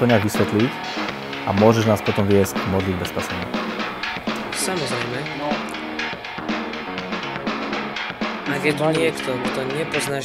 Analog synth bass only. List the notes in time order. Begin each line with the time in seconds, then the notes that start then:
0.35 D#2
0.59 D#1
0.97 G#2
1.09 C#2
2.44 C#2
2.93 D#2
3.29 B1
4.28 C#2
4.90 G#1
5.02 D#2
6.38 D#2
6.87 F#2
7.23 C#2
8.34 F#2
8.46 F#2
8.97 C#2